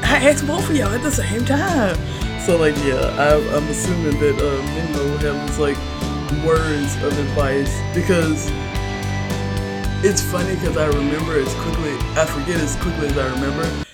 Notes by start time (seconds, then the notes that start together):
Already playing: D4 B4 D5 B5
0.03 G1 G2 D3 G3 G5, kick, ride
0.31 G1 D4, ride
0.58 G1 B4 A5, snare, ride
0.73 snare
0.85 G2 D3 G3, kick, ride
1.13 G1 G3 G5, kick, ride
1.39 G1 D4, ride
1.67 G1 G3, snare, ride
1.95 E1 F#4, kick, ride
2.21 A1 A2 E3 A3 A4 E5 F#5, kick, ride
2.49 A1 C4, ride
2.76 A1 B4 E5, snare, ride
2.91 snare
3.01 A2 E3 A3 E4, kick, ride
3.30 A1 A3 A5, kick, ride
3.57 A1 C4, ride
3.84 A1 A3 B5, snare, ride
4.12 G1 E4 C6, kick, ride
4.37 D2 D3 A3 D5 F#5 B5 C6, kick, ride
4.41 D4
4.65 D2 C4 A5, ride
4.92 D2 A4 F#5, snare, ride
5.18 D3 A3 D4 F#4, kick, ride
5.47 D2 A3 D5, kick, ride
5.74 D2 C4, ride
6.01 D2 A3, snare, ride
6.29 C2 F#4 F#5, kick, ride
6.55 G1 G2 D3 G3 B3 D4 G4 G5 B5, kick, crash
6.59 G4
6.83 G1 D4, ride
7.11 G1 B4 A5, snare, ride
7.27 snare
7.37 D3 G3, kick, ride
7.41 G2
7.66 G1 B5, kick, ride
7.93 G1 D4, ride
8.21 G1 D6, snare, ride
8.46 E1 G2 D3 G3 B3 D4 G4, kick, ride
8.72 G1 G2 D3 G3 B3 D4 B5, kick, ride
8.77 G3 G4
9.02 G1 D4, ride
9.29 G1 B4 A5, snare, ride
9.54 D3 G3, kick, ride
9.58 G2
9.84 G1 G5, kick, ride
10.11 G1 D4, ride
10.38 G1, snare, ride
10.63 E1 G2 D3 G3 B3 D4 F#4 G4, kick, ride
10.90 A1 A2 E3 A3 C4 A4 E5, kick, ride
10.95 A3 E4
11.19 A1 C4 D5, ride
11.46 A1 B4, snare, ride
11.60 snare
11.73 A2 E3 A3 E4 D5, kick, ride
12.00 A1 A3 E5, kick, ride
12.27 A1 C4, ride
12.54 A1 A3 G5, snare, ride
12.81 C#2 A2 E3 A3 C4 E4, kick, ride
13.07 D2 D3 A3 C4 F#4 D5 F#5 C6, kick, ride
13.12 D4
13.35 D2 C4, ride
13.63 D2 A4, snare, ride
13.79 snare